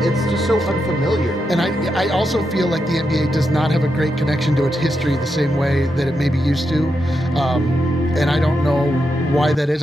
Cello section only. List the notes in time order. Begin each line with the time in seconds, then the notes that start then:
Already playing: G#3 D#4 A#4 C5
4.54 F3
6.14 C4
7.07 F4
8.79 G#4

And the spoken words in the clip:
It's just so unfamiliar. And I, I also feel like the NBA does not have a great connection to its history the same way that it may be used to. Um, and I don't know why that is.